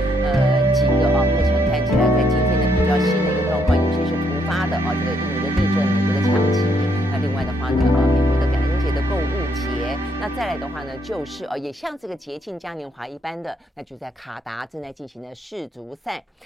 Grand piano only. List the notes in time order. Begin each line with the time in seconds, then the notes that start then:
Already playing: B2 D4 E4 G4
0.88 B3 D4 E4 G4
1.89 A3 C4
1.96 D#4 F#4
2.80 A4
3.03 B4
3.27 C5
3.47 D#5
3.67 B3 D4 E4
3.72 G4
6.24 B3
6.28 D4 F4
6.35 A4
7.69 C3
7.76 G3
7.82 B3
7.89 D4
7.94 E4